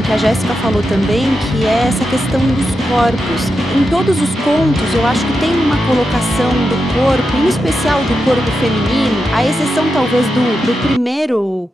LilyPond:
<<
  \new Staff \with { instrumentName = "Distorted electric guitar" } { \clef bass \time 4/4 \key b \minor \tempo 4 = 153 <b,, fis, b, fis d'>4. <b,, fis, b, fis d'>4. <g, d g>4 | <b,, fis, b, fis d'>4. <b,, fis, b, fis d'>4. <b,, fis, b, fis d'>4 | <b,, fis, b, fis d'>4. <b,, fis, b, fis d'>4. <g, d g>4 | <b,, fis, b,>8 <d, a, d>8 <cis, gis, cis>8 <b,, fis, b,>4 <a, e a>8 <g, d g>8 <a, e a>8~ |
<a, e a>8 <fis, cis fis>4 <e, b, e>8 <b,, fis, b,>8 <d, a, d>8 <b,, fis,>8 <cis, gis, cis>8 | <b,, fis, b,>8 <d, a, d>8 <cis, gis, cis>8 <b,, fis, b,>4 <a, e a>8 <g, d g>8 <a, e a>8~ | <a, e a>8 <fis, cis fis>4 <cis, gis, cis>4 <d, a, d>8 <b,, fis, b,>4 | }
  \new Staff \with { instrumentName = "Distorted electric guitar" } { \clef bass \time 4/4 \key b \minor <b,, fis, b,>8 <b,, fis,>8 <b,, fis, b,>8 <b,, fis,>8 <b,, fis,>8 <b,, fis,>8 <g, d g>8 <g, d>8 | <b,, fis, b,>8 <b,, fis,>8 <b,, fis, b,>8 <b,, fis,>8 <b,, fis,>8 <b,, fis,>8 <b,, fis, b,>8 <b,, fis,>8 | <b,, fis, b,>8 <b,, fis,>8 <b,, fis, b,>8 <b,, fis,>8 <b,, fis,>8 <b,, fis,>8 <g, d g>8 <g, d>8 | <b,, fis, b,>8 <d, a, d>8 <cis, gis, cis>8 <b,, fis, b,>4 <a, e a>8 <g, d g>8 <a, e a>8~ |
<a, e a>8 <fis, cis fis>4 <e, b, e>8 <b,, fis, b,>8 <d, a, d>8 <b,, fis,>8 <cis, gis, cis>8 | <b,, fis, b,>8 <d, a, d>8 <cis, gis, cis>8 <b,, fis, b,>4 <a, e a>8 <g, d g>8 <a, e a>8~ | <a, e a>8 <fis, cis fis>4 <cis, gis, cis>4 <d, a, d>8 <b,, fis, b,>4 | }
  \new Staff \with { instrumentName = "Distorted electric guitar" } { \clef bass \time 4/4 \key b \minor <b,, fis, b,>8 <b,, fis,>8 <b,, fis, b,>8 <b,, fis,>8 <b,, fis,>8 <b,, fis,>8 <g, d g>8 <g, d>8 | <b,, fis, b,>8 <b,, fis,>8 <b,, fis, b,>8 <b,, fis,>8 <b,, fis,>8 <b,, fis,>8 <b,, fis, b,>8 <b,, fis,>8 | <b,, fis, b,>8 <b,, fis,>8 <b,, fis, b,>8 <b,, fis,>8 <b,, fis,>8 <b,, fis,>8 <g, d g>8 <g, d>8 | <b,, fis, b,>8 <d, a, d>8 <cis, gis, cis>8 <b,, fis, b,>4 <a, e a>8 <g, d g>8 <a, e a>8~ |
<a, e a>8 <fis, cis fis>4 <e, b, e>8 <b,, fis, b,>8 <d, a, d>8 <b,, fis,>8 <cis, gis, cis>8 | <b,, fis, b,>8 <d, a, d>8 <cis, gis, cis>8 <b,, fis, b,>4 <a, e a>8 <g, d g>8 <a, e a>8~ | <a, e a>8 <fis, cis fis>4 <cis, gis, cis>4 <d, a, d>8 <b,, fis, b,>4 | }
  \new Staff \with { instrumentName = "Picked electric bass" } { \clef bass \time 4/4 \key b \minor b,,,8 b,,,8 fis,,8 b,,,8 b,,,8 fis,,8 g,,4 | b,,,8 b,,,8 fis,,8 b,,,8 b,,,8 d,,8 e,,4 | b,,,8 b,,,8 fis,,8 fis,,8 r2 | b,,,8 d,,8 cis,,8 b,,,4 a,,8 g,,8 a,,8~ |
a,,8 fis,,4 e,,8 b,,,8 d,,8 b,,,8 cis,,8 | b,,,8 d,,8 cis,,8 b,,,4 a,,8 g,,8 a,,8 | r1 | }
  \new DrumStaff \with { instrumentName = "Drums" } \drummode { \time 4/4 <hho bd>8 <hho bd>16 bd16 <hho sn>8 hho16 bd16 <hho bd>16 bd16 <hho bd>16 bd16 <hho sn>8 <hho bd>16 bd16 | <cymc bd>8 <hho bd>16 bd16 <hho sn>8 hho16 bd16 <hho bd>16 bd16 <hho bd>16 bd16 <hho sn>8 <hho bd>16 bd16 | <hho bd>8 <hho bd>16 bd16 <hho sn>8 hho16 bd16 r4 sn8 tomfh8 | <cymc bd>8 <bd cymr>8 <cymr sn>8 <bd cymr>8 cymr8 <bd cymr>8 <cymr sn>8 <bd cymr>8 |
<bd cymr>8 <bd cymr>8 <cymr sn>8 <bd cymr>8 <bd cymr>8 <bd cymr>8 <cymr sn>8 <bd cymr>8 | <cymc bd>8 <bd cymr>8 <cymr sn>8 <bd cymr>8 cymr8 <bd cymr>8 <cymr sn>8 <bd cymr>8 | r4 r4 r4 sn8 tomfh8 | }
>>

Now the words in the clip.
o que a Jéssica falou também, que é essa questão dos corpos. Em todos os contos, eu acho que tem uma colocação do corpo, em especial do corpo feminino, a exceção talvez do, do primeiro